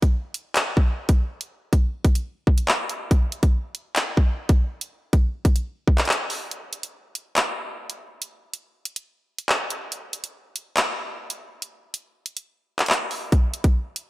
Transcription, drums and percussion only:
0.02 kick, closed hi-hat
0.34 closed hi-hat
0.56 clap, closed hi-hat
0.77 kick
1.09 kick, closed hi-hat
1.41 closed hi-hat
1.73 kick, closed hi-hat
2.05 kick, closed hi-hat
2.15 closed hi-hat
2.47 kick
2.58 closed hi-hat
2.68 clap
2.89 closed hi-hat
3.11 kick, closed hi-hat
3.32 closed hi-hat
3.43 kick, closed hi-hat
3.75 closed hi-hat
3.96 clap, closed hi-hat
4.17 kick
4.49 kick, closed hi-hat
4.81 closed hi-hat
5.13 kick, closed hi-hat
5.45 kick, closed hi-hat
5.56 closed hi-hat
5.88 kick
5.98 clap, closed hi-hat
6.05 clap, closed hi-hat
6.12 closed hi-hat
6.30 open hi-hat
6.51 closed hi-hat
6.73 closed hi-hat
6.83 closed hi-hat
7.15 closed hi-hat
7.36 clap, closed hi-hat
7.90 closed hi-hat
8.22 closed hi-hat
8.54 closed hi-hat
8.85 closed hi-hat
8.96 closed hi-hat
9.38 closed hi-hat
9.49 clap
9.70 closed hi-hat
9.92 closed hi-hat
10.13 closed hi-hat
10.24 closed hi-hat
10.56 closed hi-hat
10.77 clap, closed hi-hat
11.30 closed hi-hat
11.62 closed hi-hat
11.94 closed hi-hat
12.26 closed hi-hat
12.37 closed hi-hat
12.79 clap, closed hi-hat
12.86 clap, closed hi-hat
12.93 closed hi-hat
13.11 open hi-hat
13.32 kick, closed hi-hat
13.54 closed hi-hat
13.64 kick, closed hi-hat
13.96 closed hi-hat

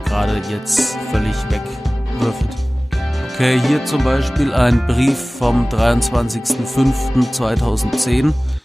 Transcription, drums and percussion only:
0.07 kick, closed hi-hat
0.27 snare, closed hi-hat
0.43 closed hi-hat
0.78 snare, closed hi-hat
1.14 kick, closed hi-hat
1.50 kick, closed hi-hat
1.85 kick, closed hi-hat
2.22 snare, closed hi-hat
2.41 kick
2.56 closed hi-hat
2.93 kick, closed hi-hat
3.13 snare, closed hi-hat
3.29 closed hi-hat
3.64 snare, closed hi-hat
4.00 kick, closed hi-hat
4.36 kick, closed hi-hat
4.57 kick
4.71 kick, closed hi-hat
4.92 snare
5.07 snare, closed hi-hat
5.42 closed hi-hat
5.78 kick, closed hi-hat
6.00 snare
6.15 kick, closed hi-hat
6.50 snare, closed hi-hat
6.85 closed hi-hat
7.22 closed hi-hat
7.56 kick, closed hi-hat
7.93 snare, closed hi-hat
8.12 kick
8.28 open hi-hat
8.49 closed hi-hat

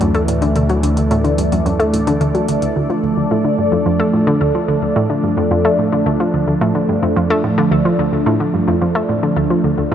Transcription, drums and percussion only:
0.01 closed hi-hat
0.15 closed hi-hat
0.28 closed hi-hat
0.42 closed hi-hat
0.56 closed hi-hat, high tom
0.69 closed hi-hat
0.83 closed hi-hat
0.97 closed hi-hat
1.11 closed hi-hat
1.25 closed hi-hat
1.38 closed hi-hat
1.52 closed hi-hat
1.66 closed hi-hat
1.80 closed hi-hat
1.94 closed hi-hat
2.07 closed hi-hat
2.21 closed hi-hat
2.35 closed hi-hat
2.48 closed hi-hat
2.62 closed hi-hat

